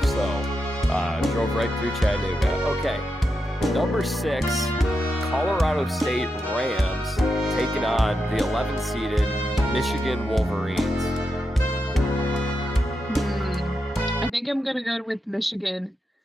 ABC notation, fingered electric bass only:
X:1
M:6/8
L:1/8
Q:3/8=50
K:Db
V:1 name="Fingered electric bass" clef=bass
D,,2 E,, D,,2 F,,, | G,,,2 A,,, B,,,2 =D,, | E,,2 F,, E,,2 =G,,, | A,,,2 B,,, A,,,2 C,, |
D,,2 F,, F,,,2 C,, | D,,2 E,, D,,2 =A,,, |]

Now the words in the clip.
So uh, drove right through Chattanooga. Okay, number six, Colorado State Rams taking on the 11 seeded Michigan Wolverines. Hmm. I think I'm gonna go with Michigan.